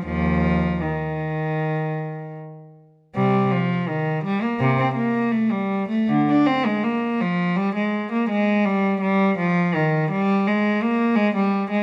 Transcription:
\new Staff \with { instrumentName = "Cello" } { \clef bass \time 4/4 \key ees \major \tempo 4 = 82 <ees, f>4 ees2 r4 | <c g>8 f8 ees8 g16 bes16 c16 c'16 bes8 a16 g8 a16 | d16 d'16 c'16 aes16 bes8 f8 g16 aes8 bes16 aes8 g8 | g8 f8 ees8 g8 aes8 bes8 aes16 g8 aes16 | }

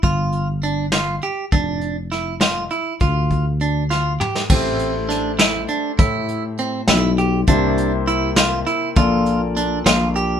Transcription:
<<
  \new Staff \with { instrumentName = "Clean electric guitar" } { \time 5/8 \key a \phrygian \tempo 4 = 101 f'4 d'8 f'8 g'8 | d'4 e'8 f'8 e'8 | f'4 d'8 f'8 g'8 | c'4 d'8 e'8 d'8 |
e'4 c'8 e'8 g'8 | d'4 e'8 f'8 e'8 | f'4 d'8 f'8 g'8 | }
  \new Staff \with { instrumentName = "Grand piano" } { \time 5/8 \key a \phrygian r2 r8 | r2 r8 | r2 r8 | <a e' g' c''>2~ <a e' g' c''>8~ |
<a e' g' c''>2~ <a e' g' c''>8 | <c bes e' c''>2~ <c bes e' c''>8 | <bes, bes a' d''>2~ <bes, bes a' d''>8 | }
  \new Staff \with { instrumentName = "Fretless electric bass" } { \clef bass \time 5/8 \key a \phrygian g,,2 r8 | f,,2 r8 | d,2 r8 | a,,2 r8 |
a,4. b,,4 | c,2 r8 | bes,,4. bes,,4 | }
  \new DrumStaff \with { instrumentName = "Drums" } \drummode { \time 5/8 <hh bd>8 hh8 hh8 <hh sn>8 hh8 | <hh bd>8 hh8 <hh sn>8 <hh sn>8 hh8 | <hh bd>8 <hh bd>8 hh8 sn8 toml16 sn16 | <cymc bd>8 hh8 <hh sn>8 <hh sn>8 hh8 |
<hh bd>8 hh8 hh8 <hh sn>8 hh8 | <hh bd>8 hh8 hh8 <hh sn>8 hh8 | <hh bd>8 hh8 hh8 <hh sn>8 hh8 | }
>>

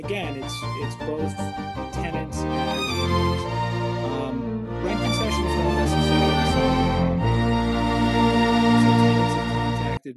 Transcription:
<<
  \new Staff \with { instrumentName = "Violin section" } { \time 6/8 \key bes \major \tempo 4. = 100 r8 f''8 d'''8 c'''8 bes''8 a''8 | g''2~ g''8 r8 | r8 g''8 ees'''8 d'''8 c'''4 | bes''4. r4. |
r8 f''8 d'''8 c'''8 bes''8 a''8 | g''2~ g''8 r8 | bes''2.~ | bes''2. | }
  \new Staff \with { instrumentName = "Violin section" } { \time 6/8 \key bes \major << { d''8 d''8 d''8 d''8 d''8 d''8 | d''8 d''8 d''8 c''8 c''8 c''8 | c''4. c''4. | d''2~ d''8 r8 |
d''4. d''4.~ | d''4. c''4 r8 | f''2.~ | f''2. | } \\ { bes'8 bes'8 bes'8 bes'8 bes'8 bes'8 | bes'8 bes'8 bes'8 g'8 g'8 g'8 | g'4. a'4. | bes'2~ bes'8 r8 |
bes'4. a'4. | g'4. a'4 r8 | bes'2.~ | bes'2. | } >> }
  \new Staff \with { instrumentName = "Viola section" } { \time 6/8 \key bes \major << { d'8 d'8 d'8 d'8 d'8 d'8 | d'8 d'8 d'8 ees'8 ees'8 ees'8 | ees'4. f'4. | f'4. d8 bes8 a8 |
d'4. f'4. | ees'8 ees'8 d'8 c'4 r8 | d'2.~ | d'2. | } \\ { d8 d8 d8 d8 d8 d8 | g8 g8 g8 g8 g8 g8 | g4. f4. | f4. r4. |
f2. | g4. c'4 r8 | bes2.~ | bes2. | } >> }
  \new Staff \with { instrumentName = "Cello section" } { \clef bass \time 6/8 \key bes \major bes,8 bes,8 bes,8 bes,8 bes,8 bes,8 | g,8 g,8 g,8 c,8 c,8 c,8 | ees,4. f,4. | bes,2~ bes,8 r8 |
bes,4. d,4. | ees,4. f,4. | bes,2.~ | bes,2. | }
  \new Staff \with { instrumentName = "Double bass section" } { \clef bass \time 6/8 \key bes \major bes,,8 bes,,8 bes,,8 bes,,8 bes,,8 bes,,8 | g,,8 g,,8 g,,8 c,8 c,8 c,8 | ees,4. f,,4. | bes,,2~ bes,,8 r8 |
bes,,4. d,4. | ees,4. f,,4. | bes,,2.~ | bes,,2. | }
>>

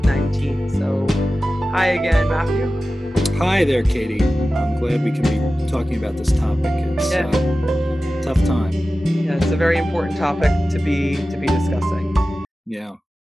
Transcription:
<<
  \new Staff \with { instrumentName = "Upright piano" } { \time 12/8 \key d \mixolydian \tempo 4. = 58 a'4. r8 b''16 a''16 g''16 e''16 d''16 b'16 g'2 r8 | r8 <e'' f''>2. f''8 d''8 c''8 <b' c''>4 | r2 g''4 <e'' f''>4. a''8 c'''8 <a'' cis'''>8 | }
  \new Staff \with { instrumentName = "Clean electric guitar" } { \time 12/8 \key d \mixolydian <g d' f' b'>8 r4 <g d' f' b'>8 r2 r8 <g d' f' b'>8 r4 | <d a c' fis'>8 r4 <d a c' fis'>8 r2 r8 <d a c' fis'>8 r4 | <e b d' g'>8 r4 <e b d' g'>8 r2 r8 <e b d' g'>8 r4 | }
  \new Staff \with { instrumentName = "Tonewheel organ" } { \time 12/8 \key d \mixolydian <b f' a'>1. | <e c' fis'>1. | <fis g d'>1. | }
  \new Staff \with { instrumentName = "Fingered electric bass" } { \clef bass \time 12/8 \key d \mixolydian g,,4 g,8 g,,4. g,,4. g,,4. | d,4 d8 d,4. d,4. d,4. | e,4 e8 e,4. e,4. e,4. | }
  \new DrumStaff \with { instrumentName = "Drums" } \drummode { \time 12/8 <bd cymr>8 cymr8 cymr8 <cymr sn>8 cymr8 cymr8 <bd cymr>8 cymr8 cymr8 <cymr sn>8 cymr8 <bd cymr>8 | <bd cymr>8 cymr8 cymr8 <cymr sn>8 cymr8 cymr8 <bd cymr>8 cymr8 <cymr sn>8 <cymr sn>8 cymr8 cymr8 | <bd cymr>8 cymr8 cymr8 <cymr sn>8 cymr8 cymr8 <bd cymr>8 cymr8 <cymr sn>8 <cymr sn>8 cymr8 <bd cymr>8 | }
>>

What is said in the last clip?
19. So, hi again, Matthew. Hi there, Katie. I'm glad we can be talking about this topic. It's yeah. uh, tough time. Yeah, it's a very important topic to be to be discussing. Yeah,